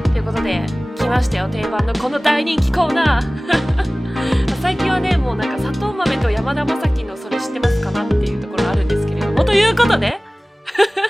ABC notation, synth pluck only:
X:1
M:4/4
L:1/8
Q:1/4=95
K:Ablyd
V:1 name="Synth pluck"
z [B,EAB] z [B,EAc] z [B,EAB] z [B,EAB] | z [CEGB] z [CEGB] z [CEGB] z [CEGB] | z [CEGB] z [CEGB] z [CEGB] z [CEGc] | z [A,B,EAB] z [A,B,EAB] z [A,B,EAB] z [A,B,EAB] |]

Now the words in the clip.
ということで、来ましたよ、定番のこの大人気コーナー。最近はねもうなんか砂糖豆と山田将暉のそれ知ってますかなっていうところあるんですけれども。ということで